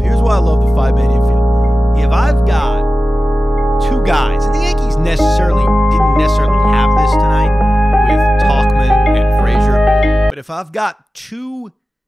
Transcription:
<<
  \new Staff \with { instrumentName = "Flute" } { \time 4/4 \key aes \major \tempo 4 = 93 r1 | r1 | aes''8 c'''4. c'''4 bes''8 aes''8~ | aes''2~ aes''8 r8 ees''4 | }
  \new Staff \with { instrumentName = "Five-string banjo" } { \time 4/4 \key aes \major r1 | r1 | ees'8 g16 aes8 g'16 ees'8 g16 aes8 g'16 ees'8 g16 aes16~ | aes16 g'16 ees'8 g16 aes8 g'16 ees'8 g16 aes8 g'16 ees'8 | }
  \new Staff \with { instrumentName = "Accordion" } { \time 4/4 \key aes \major <aes bes des'>1 | <ees des' aes'>1 | <c' aes'>1~ | <c' aes'>1 | }
  \new Staff \with { instrumentName = "Sub bass" } { \clef bass \time 4/4 \key aes \major bes,,1 | ees,,1 | aes,,1~ | aes,,1 | }
  \new DrumStaff \with { instrumentName = "Drums" } \drummode { \time 4/4 r4 cl4 r8 cl8 r4 | cl4 r8 cl8 r4 cl4 | cl4 r8 cl8 r4 cl4 | r8 cl8 r4 cl4 r8 cl8 | }
>>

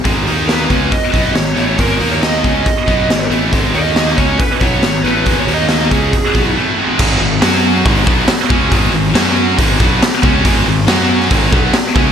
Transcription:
<<
  \new Staff \with { instrumentName = "Lead electric guitar" } { \time 4/4 \key gis \minor \tempo 4 = 139 r4 b'4 dis''4 cis''4 | ais'8. cis''16 dis''2~ dis''8 r8 | r8 dis''4 cis''8 b'8 cis''4 b'8~ | \tuplet 3/2 { b'8 cis''8 dis''8 } dis''8 gis'4. r4 |
r1 | r1 | r1 | }
  \new Staff \with { instrumentName = "Distorted electric guitar" } { \clef bass \time 4/4 \key gis \minor <gis, dis gis>8 <dis ais dis'>4 <cis gis cis'>8 r8 <b, fis b>8 <gis, dis>8 <a, e a>8 | <gis, dis gis>8 <dis ais dis'>4 <cis gis cis'>8 r8 <b, fis b>8 <gis, dis>8 <a, e a>8 | <gis, dis gis>8 <dis ais dis'>4 <cis gis cis'>8 r8 <b, fis b>8 <gis, dis>8 <a, e a>8 | <gis, dis gis>8 <dis ais dis'>4 <cis gis cis'>8 r8 <b, fis b>8 <a, e a>8 <gis, dis gis>8 |
<gis, dis gis>8 <gis, dis>8 <fis cis' fis'>4 <gis, dis gis>8 <b, fis b>8 r8 <cis gis cis'>8 | <gis, dis gis>8 <gis, dis>8 <fis cis' fis'>4 <gis, dis gis>8 <b, fis b>8 r8 <cis gis cis'>8 | <gis, dis gis>8 <gis, dis>8 <fis cis' fis'>4 <gis, dis gis>8 <b, fis b>8 r8 <cis gis cis'>8 | }
  \new Staff \with { instrumentName = "Distorted electric guitar" } { \clef bass \time 4/4 \key gis \minor <gis, dis gis>8 <dis ais dis'>4 <cis gis cis'>8 r8 <b, fis b>8 <gis, dis>8 <a, e a>8 | <gis, dis gis>8 <dis ais dis'>4 <cis gis cis'>8 r8 <b, fis b>8 <gis, dis>8 <a, e a>8 | <gis, dis gis>8 <dis ais dis'>4 <cis gis cis'>8 r8 <b, fis b>8 <gis, dis>8 <a, e a>8 | <gis, dis gis>8 <dis ais dis'>4 <cis gis cis'>8 r8 <b, fis b>8 <a, e a>8 <gis, dis gis>8 |
<gis, dis gis>8 <gis, dis>8 <fis cis' fis'>4 <gis, dis gis>8 <b, fis b>8 r8 <cis gis cis'>8 | <gis, dis gis>8 <gis, dis>8 <fis cis' fis'>4 <gis, dis gis>8 <b, fis b>8 r8 <cis gis cis'>8 | <gis, dis gis>8 <gis, dis>8 <fis cis' fis'>4 <gis, dis gis>8 <b, fis b>8 r8 <cis gis cis'>8 | }
  \new Staff \with { instrumentName = "Fingered electric bass" } { \clef bass \time 4/4 \key gis \minor gis,,8 dis,4 cis,8 r8 b,,8 gis,,8 a,,8 | gis,,8 dis,4 cis,8 r8 b,,8 gis,,8 a,,8 | gis,,8 dis,4 cis,8 r8 b,,8 gis,,8 a,,8 | gis,,8 dis,4 cis,8 r8 b,,8 r4 |
gis,,8 gis,,8 fis,4 gis,,8 b,,8 r8 cis,8 | gis,,8 gis,,8 fis,4 gis,,8 b,,8 r8 cis,8 | gis,,8 gis,,8 fis,4 gis,,8 b,,8 r8 cis,8 | }
  \new DrumStaff \with { instrumentName = "Drums" } \drummode { \time 4/4 <hho bd>8 hho8 <hho sn>8 <hho bd>8 <hho bd>8 <hho bd>8 <hho sn>8 hho8 | <hho bd>8 hho8 <hho sn>8 <hho bd>8 <hho bd>8 <hho bd>8 <hho sn>8 hho8 | <hho bd>8 hho8 <hho sn>8 <hho bd>8 <hho bd>8 <hho bd>8 <hho sn>8 hho8 | <hho bd>8 hho8 <hho sn>8 <hho bd>8 <hho bd>8 <hho bd>8 r4 |
<cymc bd>4 <hho sn>4 <hho bd>8 bd8 <hho sn>8 bd8 | <hho bd>4 <hho sn>4 <hho bd>8 bd8 <hho sn>8 bd8 | <hho bd>4 <hho sn>8. sn16 <hho bd>8 bd8 <hho sn>8 bd8 | }
>>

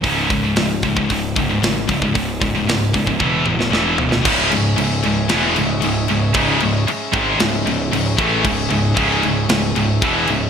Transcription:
<<
  \new Staff \with { instrumentName = "Pipe organ" } { \time 4/4 \key cis \minor \tempo 4 = 114 r1 | r1 | <cis' gis' dis'' e''>1~ | <cis' gis' dis'' e''>1~ |
<cis' gis' dis'' e''>1 | }
  \new Staff \with { instrumentName = "Distorted electric guitar" } { \clef bass \time 4/4 \key cis \minor <cis, gis, cis>8 <cis, gis,>16 <cis, gis,>16 <cis, gis,>8 <cis, gis,>16 <cis, gis,>16 <cis, gis,>8 <cis, gis,>16 <cis, gis,>16 <cis, gis,>8 <cis, gis,>16 <cis, gis,>16 | <cis, gis,>8 <cis, gis,>16 <cis, gis,>16 <cis, gis,>8 <cis, gis,>16 <cis, gis,>16 <e, b, e>8 <e, b,>16 <e, b,>16 <e, b, e>8 <e, b,>16 <e, b,>16 | <cis, gis, cis>8 <cis, gis,>8 <cis, gis,>8 <cis, gis,>8 <e, b, e>8 <cis, gis,>8 <cis, gis,>8 <cis, gis,>8 | <cis, gis, cis>8 <cis, gis,>8 r8 <gis, dis gis>8 <cis, gis,>8 <cis, gis,>8 <cis, gis,>8 <a, e a>8 |
<cis, gis,>8 <cis, gis,>8 <cis, gis, cis>8 <cis, gis,>8 <cis, gis,>8 <cis, gis,>8 <e, b, e>8 <cis, gis,>8 | }
  \new Staff \with { instrumentName = "Distorted electric guitar" } { \clef bass \time 4/4 \key cis \minor <cis, gis, cis>8 <cis, gis,>16 <cis, gis,>16 <cis, gis,>8 <cis, gis,>16 <cis, gis,>16 <cis, gis,>8 <cis, gis,>16 <cis, gis,>16 <cis, gis,>8 <cis, gis,>16 <cis, gis,>16 | <cis, gis,>8 <cis, gis,>16 <cis, gis,>16 <cis, gis,>8 <cis, gis,>16 <cis, gis,>16 <e, b, e>8 <e, b,>16 <e, b,>16 <e, b, e>8 <e, b,>16 <e, b,>16 | <cis, gis, cis>8 <cis, gis,>8 <cis, gis,>8 <cis, gis,>8 <e, b, e>8 <cis, gis,>8 <cis, gis,>8 <cis, gis,>8 | <cis, gis, cis>8 <cis, gis,>8 r8 <gis, dis gis>8 <cis, gis,>8 <cis, gis,>8 <cis, gis,>8 <a, e a>8 |
<cis, gis,>8 <cis, gis,>8 <cis, gis, cis>8 <cis, gis,>8 <cis, gis,>8 <cis, gis,>8 <e, b, e>8 <cis, gis,>8 | }
  \new Staff \with { instrumentName = "Distorted electric guitar" } { \clef bass \time 4/4 \key cis \minor r1 | r1 | <cis, gis, cis>8 <cis, gis,>8 <cis, gis,>8 <cis, gis,>8 <e, b, e>8 <cis, gis,>8 <cis, gis,>8 <cis, gis,>8 | <cis, gis, cis>8 <cis, gis,>8 r8 <gis, dis gis>8 <cis, gis,>8 <cis, gis,>8 <cis, gis,>8 <a, e a>8 |
<cis, gis,>8 <cis, gis,>8 <cis, gis, cis>8 <cis, gis,>8 <cis, gis,>8 <cis, gis,>8 <e, b, e>8 <cis, gis,>8 | }
  \new Staff \with { instrumentName = "Picked electric bass" } { \clef bass \time 4/4 \key cis \minor cis,,4 cis,,4 cis,,8 cis,,8 gis,,8 cis,,8 | cis,,4 cis,,8 cis,,8 e,,8 e,,8 e,,8 dis,,8 | cis,,8 cis,,8 cis,,8 cis,,8 e,,8 cis,,8 cis,,8 cis,,8 | cis,,8 cis,,8 r8 gis,,8 cis,,8 cis,,8 cis,,8 a,,8 |
cis,,8 cis,,8 cis,,8 cis,,8 cis,,8 cis,,8 e,,8 cis,,8 | }
  \new DrumStaff \with { instrumentName = "Drums" } \drummode { \time 4/4 <hho bd>8 <hho bd>8 <hho sn>8 <hho bd>16 bd16 <hho bd>8 <hho bd>8 <hho sn>8 <hho bd>16 bd16 | <hho bd>8 <hho bd>8 <hho sn>8 <hho bd>16 bd16 <bd tommh>8 toml16 sn16 sn8 tomfh16 sn16 | <cymc bd>8 cymc8 cymc8 cymc8 <cymc sn>8 cymc8 cymc8 cymc8 | <cymc bd>8 cymc8 cymc8 <cymc bd>8 <cymc sn>8 cymc8 cymc8 <cymc bd>8 |
<cymc bd>8 cymc8 <cymc bd>8 cymc8 <cymc sn>8 cymc8 <cymc bd>8 cymc8 | }
>>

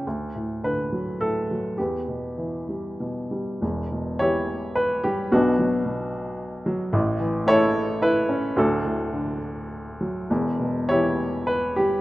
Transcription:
<<
  \new Staff \with { instrumentName = "Upright piano" } { \time 3/4 \key e \dorian \tempo 4 = 105 << { r4 b'4 a'4 | g'2 r4 | r4 cis''4 b'8 g'8 | fis'4. r4. |
r4 cis''4 b'4 | a'4. r4. | r4 cis''4 b'8 g'8 | } \\ { r2. | b2 r4 | r4 <e' g'>4. r8 | <b d'>4. r4. |
r4 <e' a'>4 e'4 | <d' fis'>4. r4. | r4 <e' g'>4. r8 | } >> }
  \new Staff \with { instrumentName = "Upright piano" } { \clef bass \time 3/4 \key e \dorian d,8 a,8 d8 fis8 a,8 fis8 | e,8 b,8 e8 g8 b,8 g8 | <e,, e,>8 b,8 e4. g8 | <b,, b,>8 fis8 b,4. fis8 |
<a,, a,>8 e8 a4. cis'8 | <d,, d,>8 a,8 d4. fis8 | <e,, e,>8 b,8 e4. g8 | }
>>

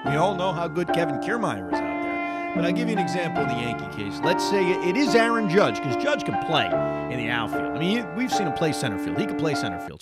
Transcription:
<<
  \new Staff \with { instrumentName = "Felt piano" } { \time 4/4 \key d \minor \tempo 4 = 73 << { f''4 g''4 a''4. g''8 | f''4 bes''2~ bes''8 g''16 f''16 | e''4 f''4 g''4. f''8 | } \\ { d,4 <d' f' e''>4 <d' f' e''>4 <f d' e''>4 | d,4 <d' f' f''>4 <d' f' f''>4 <d' f' f''>4 | d,4 <d' a'>4 <d' a' f''>4 <d' a' f''>4 | } >> }
  \new Staff \with { instrumentName = "Cello" } { \time 4/4 \key d \minor r2 f'4 d'8 e'8 | f'8 d'8 g'4 f'2 | e'8 d'2.~ d'8 | }
>>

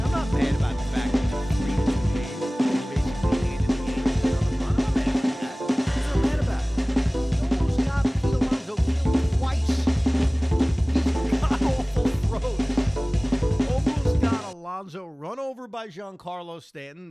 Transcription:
<<
  \new Staff \with { instrumentName = "Synth texture" } { \time 4/4 \key g \mixolydian \tempo 4 = 165 a''1~ | a''1~ | a''1~ | a''1 |
r1 | r1 | r1 | r1 |
r1 | r1 | }
  \new Staff \with { instrumentName = "Ambient pad" } { \time 4/4 \key g \mixolydian r8. <g b d' f' b'>2.~ <g b d' f' b'>16 | r8. <g b d' f' b'>2.~ <g b d' f' b'>16 | r8. <c' f' a'>2.~ <c' f' a'>16 | r8. <d' f' g' c'' f''>2.~ <d' f' g' c'' f''>16 |
r1 | r1 | r1 | r1 |
r1 | r1 | }
  \new Staff \with { instrumentName = "Synth stab" } { \time 4/4 \key g \mixolydian r8. <d' f' a' b'>2~ <d' f' a' b'>8. <d' f' a' b'>16 r16 | r8. <d' f' a' b'>8 r4 r16 <d' f' a' b'>16 r4 r16 | r8. <c' f' a' c''>2~ <c' f' a' c''>8. <c' f' a' c''>16 r16 | r2. r16 <d' f' a' c''>16 r8 |
r8. <c' e' g' b'>2~ <c' e' g' b'>8. <c' e' g' b'>16 r16 | r8. <c' e' g' b'>8 r4 r16 <c' e' g' b'>16 r4 r16 | r8. <c' e' f' a'>2~ <c' e' f' a'>8. r8 | r8. <c' e' f' a'>8 r4 r16 <c' e' f' a'>16 r4 r16 |
r8. <d' f' a' b'>2~ <d' f' a' b'>8. <d' f' a' b'>16 r16 | r8. <d' f' a' b'>8 r4 r16 <d' f' a' b'>16 r4 r16 | }
  \new Staff \with { instrumentName = "Sub bass" } { \clef bass \time 4/4 \key g \mixolydian g,,4. g,,8 g,,4 g,,4 | g,,4. g,,8 r2 | f,,4. f,,8 f,,4 f,,4 | g,,4. g,,8 r2 |
a,,4. a,,8 a,,4 a,,4 | a,,4. a,,8 r8 e,,8 e,,8 r8 | d,4. d,8 d,4 d,4 | d,4. d,4 a,,4. |
g,,4. g,,8 g,,4 g,,4 | g,,4. g,,8 r8 d,8 g,8 r8 | }
  \new DrumStaff \with { instrumentName = "Drums" } \drummode { \time 4/4 <hho bd>16 sn16 hho16 bd16 <hho sn>16 bd16 <hho bd>16 sn16 hho8 <hho sn>16 sn16 <hho sn>16 bd16 hho8 | <hho bd>16 sn16 <hho sn>16 bd16 <hho sn>16 bd16 <hho bd>16 sn16 hho8 hho8 <hho sn>32 <hho sn>32 <hho sn>32 <hho sn>32 hho8 | <hho bd>16 sn16 hho16 bd16 <hho sn>16 bd16 hho16 bd16 <hho sn>8 <hho sn>16 sn16 <hho sn>16 bd16 <hho sn>16 bd16 | <hho bd>16 sn16 <hho sn>16 bd16 <hho sn>16 bd16 <hho sn>16 <hho sn>16 <hho sn>16 <hho sn>32 <hho sn>32 hho16 sn16 hho8 <hho sn>16 <hho sn>16 |
<cymc hho bd>16 sn16 hho16 bd16 <hho sn>16 bd16 <hho bd>16 sn16 hho8 <hho sn>16 sn16 <hho sn>16 bd16 hho8 | <hho bd>16 sn16 <hho sn>16 bd16 <hho bd>16 <hho sn>16 bd16 <hho bd>16 <hho sn>16 bd16 <hho bd>16 bd16 <hho sn>16 <hho sn>16 hho8 | <hho bd>16 sn16 hho16 bd16 <hho sn>16 bd16 <hho bd>16 sn16 hho8 <hho sn>16 sn16 <hho sn>16 bd16 <hho sn>16 <hho sn>32 <hho sn>32 | <hho bd>16 sn16 <hho sn>16 bd16 <hho sn>16 bd16 <hho bd>16 sn16 <hho sn>16 <hho sn>16 <hho sn>16 sn16 <hho sn>16 bd16 <hho sn>16 <hho sn>32 <hho sn>32 |
<hho bd>16 sn16 hho16 bd16 <hho sn>16 bd16 <hho bd>16 sn16 hho8 <hho sn>16 sn16 <hho sn>16 bd16 hho8 | <hho bd>16 sn16 <hho sn>16 bd16 <hho bd>16 <hho sn>16 bd16 <hho bd>16 <hho sn>16 bd16 <hho bd>16 bd16 <hho sn>16 <hho sn>16 hho8 | }
>>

